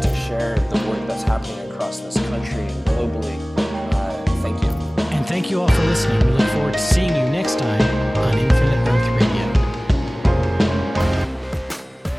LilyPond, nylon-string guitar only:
\new Staff \with { instrumentName = "Nylon-string guitar" } { \time 4/4 \key aes \major \tempo 4 = 85 <c g'>8 ees'8 bes8 g'8 g8 ees'8 bes8 ees'8 | <ees g'>8 des'8 bes8 g'8 bes8 des'8 bes8 des'8 | aes8 g'8 ees'8 f'16 g'16 ees'8 g'8 ees'8 g'8 | bes,8 aes'8 des'8 aes'8 des'8 aes'8 des'8 f8 | }